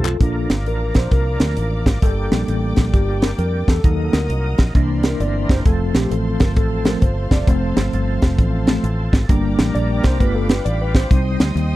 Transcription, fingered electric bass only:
0, 0, Header, 1, 2, 480
1, 0, Start_track
1, 0, Key_signature, -2, "major"
1, 0, Tempo, 454201
1, 222, Time_signature, 4, 2, 24, 8
1, 12421, End_track
2, 0, Start_track
2, 0, Title_t, "Fingered electric bass"
2, 0, Program_c, 0, 33
2, 0, Note_on_c, 0, 35, 83
2, 151, Note_off_c, 0, 35, 0
2, 215, Note_on_c, 0, 34, 89
2, 482, Note_off_c, 0, 34, 0
2, 527, Note_on_c, 0, 31, 84
2, 695, Note_off_c, 0, 31, 0
2, 695, Note_on_c, 0, 33, 77
2, 962, Note_off_c, 0, 33, 0
2, 1009, Note_on_c, 0, 34, 82
2, 1153, Note_off_c, 0, 34, 0
2, 1179, Note_on_c, 0, 36, 81
2, 1444, Note_off_c, 0, 36, 0
2, 1487, Note_on_c, 0, 38, 74
2, 1632, Note_off_c, 0, 38, 0
2, 1658, Note_on_c, 0, 33, 73
2, 1924, Note_off_c, 0, 33, 0
2, 1966, Note_on_c, 0, 32, 91
2, 2111, Note_off_c, 0, 32, 0
2, 2140, Note_on_c, 0, 31, 90
2, 2405, Note_off_c, 0, 31, 0
2, 2450, Note_on_c, 0, 34, 89
2, 2594, Note_off_c, 0, 34, 0
2, 2619, Note_on_c, 0, 33, 85
2, 2884, Note_off_c, 0, 33, 0
2, 2934, Note_on_c, 0, 34, 77
2, 3076, Note_off_c, 0, 34, 0
2, 3102, Note_on_c, 0, 31, 89
2, 3509, Note_off_c, 0, 31, 0
2, 3575, Note_on_c, 0, 41, 73
2, 3842, Note_off_c, 0, 41, 0
2, 3885, Note_on_c, 0, 40, 71
2, 4031, Note_off_c, 0, 40, 0
2, 4059, Note_on_c, 0, 39, 90
2, 4324, Note_off_c, 0, 39, 0
2, 4370, Note_on_c, 0, 38, 88
2, 4514, Note_off_c, 0, 38, 0
2, 4537, Note_on_c, 0, 36, 83
2, 4803, Note_off_c, 0, 36, 0
2, 4847, Note_on_c, 0, 34, 84
2, 4993, Note_off_c, 0, 34, 0
2, 5018, Note_on_c, 0, 36, 88
2, 5427, Note_off_c, 0, 36, 0
2, 5494, Note_on_c, 0, 31, 83
2, 5762, Note_off_c, 0, 31, 0
2, 5806, Note_on_c, 0, 30, 88
2, 5952, Note_off_c, 0, 30, 0
2, 5977, Note_on_c, 0, 29, 81
2, 6244, Note_off_c, 0, 29, 0
2, 6282, Note_on_c, 0, 34, 82
2, 6430, Note_off_c, 0, 34, 0
2, 6453, Note_on_c, 0, 33, 72
2, 6722, Note_off_c, 0, 33, 0
2, 6770, Note_on_c, 0, 31, 69
2, 6939, Note_off_c, 0, 31, 0
2, 6939, Note_on_c, 0, 33, 79
2, 7349, Note_off_c, 0, 33, 0
2, 7418, Note_on_c, 0, 31, 76
2, 7685, Note_off_c, 0, 31, 0
2, 7724, Note_on_c, 0, 30, 81
2, 7872, Note_off_c, 0, 30, 0
2, 7897, Note_on_c, 0, 29, 86
2, 8164, Note_off_c, 0, 29, 0
2, 8209, Note_on_c, 0, 31, 82
2, 8354, Note_off_c, 0, 31, 0
2, 8380, Note_on_c, 0, 31, 83
2, 8646, Note_off_c, 0, 31, 0
2, 8693, Note_on_c, 0, 29, 78
2, 8837, Note_off_c, 0, 29, 0
2, 8860, Note_on_c, 0, 33, 84
2, 9269, Note_off_c, 0, 33, 0
2, 9336, Note_on_c, 0, 33, 79
2, 9604, Note_off_c, 0, 33, 0
2, 9648, Note_on_c, 0, 32, 86
2, 9793, Note_off_c, 0, 32, 0
2, 9820, Note_on_c, 0, 31, 94
2, 10086, Note_off_c, 0, 31, 0
2, 10130, Note_on_c, 0, 33, 97
2, 10275, Note_off_c, 0, 33, 0
2, 10301, Note_on_c, 0, 34, 78
2, 10567, Note_off_c, 0, 34, 0
2, 10614, Note_on_c, 0, 36, 89
2, 10757, Note_off_c, 0, 36, 0
2, 10784, Note_on_c, 0, 31, 101
2, 11191, Note_off_c, 0, 31, 0
2, 11260, Note_on_c, 0, 33, 80
2, 11668, Note_off_c, 0, 33, 0
2, 11738, Note_on_c, 0, 36, 97
2, 12004, Note_off_c, 0, 36, 0
2, 12049, Note_on_c, 0, 38, 79
2, 12193, Note_off_c, 0, 38, 0
2, 12211, Note_on_c, 0, 39, 89
2, 12421, Note_off_c, 0, 39, 0
2, 12421, End_track
0, 0, End_of_file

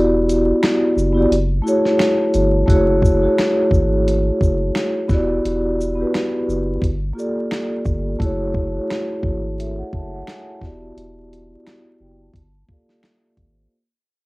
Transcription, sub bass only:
0, 0, Header, 1, 2, 480
1, 0, Start_track
1, 0, Tempo, 689655
1, 1865, Time_signature, 4, 2, 24, 8
1, 9924, End_track
2, 0, Start_track
2, 0, Title_t, "Sub bass"
2, 0, Program_c, 0, 38
2, 0, Note_on_c, 0, 28, 120
2, 360, Note_off_c, 0, 28, 0
2, 673, Note_on_c, 0, 30, 91
2, 875, Note_off_c, 0, 30, 0
2, 912, Note_on_c, 0, 30, 104
2, 1115, Note_off_c, 0, 30, 0
2, 1632, Note_on_c, 0, 31, 99
2, 1835, Note_off_c, 0, 31, 0
2, 1868, Note_on_c, 0, 30, 111
2, 2278, Note_off_c, 0, 30, 0
2, 2585, Note_on_c, 0, 32, 85
2, 2996, Note_off_c, 0, 32, 0
2, 3071, Note_on_c, 0, 30, 93
2, 3274, Note_off_c, 0, 30, 0
2, 3547, Note_on_c, 0, 28, 95
2, 3752, Note_off_c, 0, 28, 0
2, 3794, Note_on_c, 0, 28, 120
2, 4201, Note_off_c, 0, 28, 0
2, 4513, Note_on_c, 0, 30, 89
2, 4715, Note_off_c, 0, 30, 0
2, 4748, Note_on_c, 0, 31, 101
2, 4952, Note_off_c, 0, 31, 0
2, 5470, Note_on_c, 0, 31, 90
2, 5673, Note_off_c, 0, 31, 0
2, 5710, Note_on_c, 0, 30, 112
2, 6119, Note_off_c, 0, 30, 0
2, 6428, Note_on_c, 0, 32, 85
2, 6838, Note_off_c, 0, 32, 0
2, 6914, Note_on_c, 0, 30, 92
2, 7116, Note_off_c, 0, 30, 0
2, 7391, Note_on_c, 0, 28, 89
2, 7594, Note_off_c, 0, 28, 0
2, 7634, Note_on_c, 0, 28, 109
2, 8041, Note_off_c, 0, 28, 0
2, 8354, Note_on_c, 0, 30, 88
2, 8556, Note_off_c, 0, 30, 0
2, 8589, Note_on_c, 0, 31, 96
2, 8793, Note_off_c, 0, 31, 0
2, 9310, Note_on_c, 0, 32, 83
2, 9513, Note_off_c, 0, 32, 0
2, 9924, End_track
0, 0, End_of_file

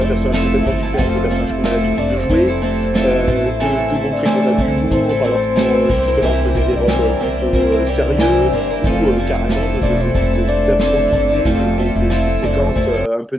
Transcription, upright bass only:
0, 0, Header, 1, 2, 480
1, 0, Start_track
1, 0, Key_signature, -1, "major"
1, 0, Tempo, 653595
1, 729, Time_signature, 4, 2, 24, 8
1, 9588, End_track
2, 0, Start_track
2, 0, Title_t, "Upright bass"
2, 0, Program_c, 0, 32
2, 0, Note_on_c, 0, 29, 94
2, 458, Note_off_c, 0, 29, 0
2, 488, Note_on_c, 0, 31, 82
2, 709, Note_off_c, 0, 31, 0
2, 728, Note_on_c, 0, 29, 91
2, 1071, Note_off_c, 0, 29, 0
2, 1101, Note_on_c, 0, 29, 88
2, 1421, Note_off_c, 0, 29, 0
2, 1451, Note_on_c, 0, 29, 94
2, 1671, Note_off_c, 0, 29, 0
2, 1687, Note_on_c, 0, 29, 94
2, 2379, Note_off_c, 0, 29, 0
2, 2407, Note_on_c, 0, 33, 85
2, 3340, Note_off_c, 0, 33, 0
2, 3368, Note_on_c, 0, 36, 86
2, 3590, Note_off_c, 0, 36, 0
2, 3609, Note_on_c, 0, 33, 96
2, 4301, Note_off_c, 0, 33, 0
2, 4329, Note_on_c, 0, 36, 92
2, 4551, Note_off_c, 0, 36, 0
2, 4569, Note_on_c, 0, 36, 92
2, 4913, Note_off_c, 0, 36, 0
2, 4944, Note_on_c, 0, 36, 86
2, 5264, Note_off_c, 0, 36, 0
2, 5290, Note_on_c, 0, 36, 93
2, 5511, Note_off_c, 0, 36, 0
2, 5531, Note_on_c, 0, 36, 93
2, 6222, Note_off_c, 0, 36, 0
2, 6246, Note_on_c, 0, 31, 80
2, 6469, Note_off_c, 0, 31, 0
2, 6493, Note_on_c, 0, 29, 88
2, 7183, Note_off_c, 0, 29, 0
2, 7211, Note_on_c, 0, 28, 88
2, 7432, Note_off_c, 0, 28, 0
2, 7452, Note_on_c, 0, 29, 95
2, 8142, Note_off_c, 0, 29, 0
2, 8171, Note_on_c, 0, 31, 76
2, 8392, Note_off_c, 0, 31, 0
2, 8411, Note_on_c, 0, 29, 92
2, 8754, Note_off_c, 0, 29, 0
2, 8780, Note_on_c, 0, 29, 89
2, 9102, Note_off_c, 0, 29, 0
2, 9130, Note_on_c, 0, 29, 96
2, 9351, Note_off_c, 0, 29, 0
2, 9371, Note_on_c, 0, 29, 93
2, 9588, Note_off_c, 0, 29, 0
2, 9588, End_track
0, 0, End_of_file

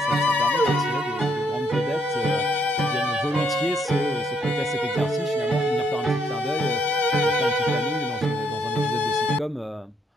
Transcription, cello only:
0, 0, Header, 1, 2, 480
1, 0, Start_track
1, 0, Key_signature, 2, "major"
1, 0, Tempo, 1079137
1, 1727, Time_signature, 4, 2, 24, 8
1, 4175, End_track
2, 0, Start_track
2, 0, Title_t, "Cello"
2, 0, Program_c, 0, 42
2, 50, Note_on_c, 0, 50, 79
2, 85, Note_off_c, 0, 50, 0
2, 299, Note_on_c, 0, 50, 87
2, 335, Note_off_c, 0, 50, 0
2, 535, Note_on_c, 0, 50, 77
2, 570, Note_off_c, 0, 50, 0
2, 764, Note_on_c, 0, 50, 80
2, 800, Note_off_c, 0, 50, 0
2, 994, Note_on_c, 0, 50, 71
2, 1030, Note_off_c, 0, 50, 0
2, 1237, Note_on_c, 0, 50, 68
2, 1273, Note_off_c, 0, 50, 0
2, 1488, Note_on_c, 0, 50, 70
2, 1524, Note_off_c, 0, 50, 0
2, 1733, Note_on_c, 0, 50, 88
2, 1769, Note_off_c, 0, 50, 0
2, 1972, Note_on_c, 0, 50, 74
2, 2008, Note_off_c, 0, 50, 0
2, 2209, Note_on_c, 0, 50, 84
2, 2245, Note_off_c, 0, 50, 0
2, 2450, Note_on_c, 0, 50, 77
2, 2485, Note_off_c, 0, 50, 0
2, 2696, Note_on_c, 0, 50, 86
2, 2731, Note_off_c, 0, 50, 0
2, 2933, Note_on_c, 0, 50, 67
2, 2968, Note_off_c, 0, 50, 0
2, 3171, Note_on_c, 0, 50, 76
2, 3207, Note_off_c, 0, 50, 0
2, 3411, Note_on_c, 0, 50, 76
2, 3446, Note_off_c, 0, 50, 0
2, 3654, Note_on_c, 0, 50, 87
2, 3689, Note_off_c, 0, 50, 0
2, 3894, Note_on_c, 0, 50, 74
2, 3930, Note_off_c, 0, 50, 0
2, 4132, Note_on_c, 0, 50, 75
2, 4167, Note_off_c, 0, 50, 0
2, 4175, End_track
0, 0, End_of_file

